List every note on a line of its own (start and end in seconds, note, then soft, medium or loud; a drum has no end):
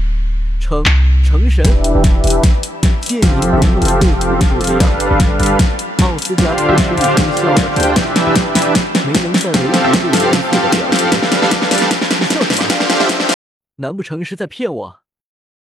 0.00 0.84 D1 medium
0.86 1.63 C2 medium
0.86 clap medium
1.65 1.93 E1 medium
1.65 1.92 E3 medium
1.65 1.92 D4 medium
1.65 1.92 G4 medium
1.65 1.92 B4 medium
1.65 1.92 E5 loud
1.65 kick medium
1.65 snare soft
1.65 closed hi-hat medium
1.84 closed hi-hat medium
1.95 2.22 E1 loud
1.95 2.22 E3 medium
1.95 2.22 D4 medium
1.95 2.22 G4 medium
1.95 2.22 B4 medium
1.95 2.22 E5 medium
2.04 kick medium
2.04 snare soft
2.04 closed hi-hat medium
2.24 2.39 E1 loud
2.24 2.41 E3 medium
2.24 2.41 D4 medium
2.24 2.41 G4 medium
2.24 2.41 B4 medium
2.24 2.41 E5 medium
2.24 closed hi-hat soft
2.27 closed hi-hat medium
2.30 closed hi-hat medium
2.43 kick medium
2.43 snare soft
2.43 closed hi-hat medium
2.63 closed hi-hat medium
2.83 kick medium
2.83 snare medium
2.83 closed hi-hat medium
3.03 closed hi-hat soft
3.06 closed hi-hat medium
3.09 closed hi-hat medium
3.22 3.51 F1 medium
3.22 3.50 F3 loud
3.22 3.50 C4 loud
3.22 3.50 G4 medium
3.22 3.50 A4 loud
3.22 3.50 F5 loud
3.22 kick medium
3.22 snare medium
3.22 closed hi-hat medium
3.42 closed hi-hat medium
3.53 3.80 F1 loud
3.53 3.80 F3 medium
3.53 3.80 C4 medium
3.53 3.80 G4 medium
3.53 3.80 A4 medium
3.53 3.80 E5 medium
3.62 kick medium
3.62 snare soft
3.62 closed hi-hat medium
3.82 4.82 F1 loud
3.82 4.78 F3 medium
3.82 4.78 C4 medium
3.82 4.78 G4 medium
3.82 4.78 A4 medium
3.82 4.78 F5 medium
3.82 closed hi-hat soft
3.85 closed hi-hat medium
3.88 closed hi-hat medium
4.01 kick medium
4.01 snare medium
4.01 closed hi-hat medium
4.21 closed hi-hat medium
4.41 kick medium
4.41 snare medium
4.41 closed hi-hat medium
4.61 closed hi-hat soft
4.64 closed hi-hat medium
4.67 closed hi-hat medium
4.80 5.09 G1 loud
4.80 5.08 G3 medium
4.80 5.08 D4 medium
4.80 5.08 A4 medium
4.80 5.08 B4 medium
4.80 5.08 F5 loud
4.80 kick loud
4.80 snare medium
4.80 closed hi-hat medium
5.00 closed hi-hat medium
5.11 5.38 G1 medium
5.11 5.37 G3 medium
5.11 5.37 D4 medium
5.11 5.37 A4 medium
5.11 5.37 B4 medium
5.11 5.37 F5 medium
5.20 kick loud
5.20 snare medium
5.20 closed hi-hat medium
5.40 5.55 G1 loud
5.40 5.57 G3 medium
5.40 5.57 D4 medium
5.40 5.57 A4 medium
5.40 5.57 B4 medium
5.40 5.57 F5 medium
5.40 closed hi-hat soft
5.43 closed hi-hat medium
5.46 closed hi-hat medium
5.59 kick loud
5.59 snare medium
5.59 closed hi-hat medium
5.79 closed hi-hat medium
5.99 kick loud
5.99 snare medium
5.99 closed hi-hat medium
6.19 closed hi-hat soft
6.22 closed hi-hat medium
6.25 closed hi-hat medium
6.38 6.66 D1 medium
6.38 6.66 D3 loud
6.38 6.66 D4 loud
6.38 6.66 F4 loud
6.38 6.66 G4 loud
6.38 6.66 C5 medium
6.38 6.66 F5 loud
6.38 kick medium
6.38 snare medium
6.38 closed hi-hat medium
6.58 closed hi-hat medium
6.68 6.96 D1 medium
6.68 6.95 D3 medium
6.68 6.95 D4 medium
6.68 6.95 F4 medium
6.68 6.95 G4 medium
6.68 6.95 C5 medium
6.68 6.95 E5 medium
6.78 kick loud
6.78 snare medium
6.78 closed hi-hat medium
6.97 7.75 D1 loud
6.97 7.75 D3 medium
6.97 7.75 D4 medium
6.97 7.75 F4 medium
6.97 7.75 G4 medium
6.97 7.75 C5 medium
6.97 7.75 F5 medium
6.97 closed hi-hat soft
7.01 closed hi-hat medium
7.04 closed hi-hat medium
7.17 kick medium
7.17 snare medium
7.17 closed hi-hat medium
7.37 closed hi-hat medium
7.57 kick loud
7.57 snare medium
7.57 closed hi-hat medium
7.76 7.94 D2 medium
7.76 7.94 D3 medium
7.76 7.94 D4 medium
7.76 7.94 F4 medium
7.76 7.94 G4 medium
7.76 7.94 C5 medium
7.76 7.94 G5 medium
7.76 closed hi-hat soft
7.80 closed hi-hat medium
7.83 closed hi-hat medium
7.96 8.24 E1 medium
7.96 8.24 E3 loud
7.96 8.24 D4 medium
7.96 8.24 G4 medium
7.96 8.24 B4 medium
7.96 8.24 E5 loud
7.96 kick loud
7.96 snare medium
7.96 closed hi-hat medium
8.16 snare medium
8.16 closed hi-hat medium
8.26 8.54 E1 loud
8.26 8.53 E3 medium
8.26 8.53 D4 medium
8.26 8.53 G4 medium
8.26 8.53 B4 medium
8.26 8.53 E5 medium
8.36 kick medium
8.36 snare medium
8.36 closed hi-hat medium
8.55 8.71 E1 loud
8.55 8.73 E3 medium
8.55 8.73 D4 medium
8.55 8.73 G4 medium
8.55 8.73 B4 medium
8.55 8.73 E5 medium
8.55 snare medium
8.55 closed hi-hat medium
8.55 open hi-hat medium
8.62 closed hi-hat medium
8.75 kick loud
8.75 snare medium
8.75 closed hi-hat medium
8.95 snare medium
8.95 closed hi-hat medium
9.15 kick medium
9.15 snare medium
9.15 closed hi-hat medium
9.34 snare medium
9.34 closed hi-hat soft
9.38 closed hi-hat medium
9.41 closed hi-hat medium
9.54 9.82 F1 loud
9.54 9.82 F3 loud
9.54 9.82 C4 medium
9.54 9.82 G4 loud
9.54 9.82 A4 medium
9.54 9.82 F5 loud
9.54 kick loud
9.54 snare medium
9.54 closed hi-hat medium
9.74 snare medium
9.74 closed hi-hat medium
9.84 10.11 F1 loud
9.84 10.11 F3 medium
9.84 10.11 C4 medium
9.84 10.11 G4 medium
9.84 10.11 A4 medium
9.84 10.11 E5 medium
9.93 kick loud
9.93 snare medium
9.93 closed hi-hat medium
10.13 11.10 F1 loud
10.13 11.10 F3 medium
10.13 11.10 C4 medium
10.13 11.10 G4 medium
10.13 11.10 A4 medium
10.13 11.10 F5 medium
10.13 snare medium
10.13 closed hi-hat medium
10.13 open hi-hat loud
10.20 closed hi-hat medium
10.33 kick loud
10.33 snare medium
10.33 closed hi-hat medium
10.53 snare medium
10.53 closed hi-hat medium
10.72 kick loud
10.72 snare medium
10.72 closed hi-hat medium
10.92 snare medium
10.92 closed hi-hat soft
10.96 closed hi-hat medium
10.99 closed hi-hat medium
11.12 11.40 G1 loud
11.12 11.40 G3 medium
11.12 11.40 D4 medium
11.12 11.40 A4 medium
11.12 11.40 B4 medium
11.12 11.40 F5 loud
11.12 kick loud
11.12 snare loud
11.12 closed hi-hat medium
11.22 snare medium
11.32 snare medium
11.32 closed hi-hat medium
11.42 11.69 G1 loud
11.42 11.69 G3 medium
11.42 11.69 D4 medium
11.42 11.69 A4 medium
11.42 11.69 B4 medium
11.42 11.69 F5 medium
11.42 snare medium
11.51 kick loud
11.51 snare medium
11.51 closed hi-hat medium
11.62 snare medium
11.71 11.87 G1 loud
11.71 11.88 G3 medium
11.71 11.88 D4 medium
11.71 11.88 A4 medium
11.71 11.88 B4 medium
11.71 11.88 F5 medium
11.71 snare loud
11.71 closed hi-hat medium
11.71 open hi-hat loud
11.78 snare medium
11.78 closed hi-hat medium
11.91 kick loud
11.91 snare medium
11.91 closed hi-hat medium
12.01 snare medium
12.11 snare loud
12.11 closed hi-hat medium
12.21 snare medium
12.30 kick loud
12.30 snare loud
12.30 closed hi-hat medium
12.41 snare medium
12.50 snare loud
12.50 closed hi-hat medium
12.54 closed hi-hat medium
12.57 snare medium
12.57 closed hi-hat medium
12.70 12.98 D1 loud
12.70 12.98 D3 loud
12.70 12.98 D4 loud
12.70 12.98 F4 loud
12.70 12.98 G4 medium
12.70 12.98 C5 medium
12.70 12.98 F5 loud
12.70 kick loud
12.70 snare loud
12.70 closed hi-hat medium
12.80 snare medium
12.90 snare loud
12.90 closed hi-hat medium
13.00 13.27 D1 loud
13.00 13.27 D3 medium
13.00 13.27 D4 medium
13.00 13.27 F4 medium
13.00 13.27 G4 medium
13.00 13.27 C5 medium
13.00 13.27 E5 medium
13.00 snare medium
13.09 kick loud
13.09 snare loud
13.09 closed hi-hat medium
13.20 snare medium
13.29 13.34 D1 loud
13.29 13.34 D3 medium
13.29 13.34 D4 medium
13.29 13.34 F4 medium
13.29 13.34 G4 medium
13.29 13.34 C5 medium
13.29 13.34 F5 medium
13.29 snare loud
13.29 open hi-hat loud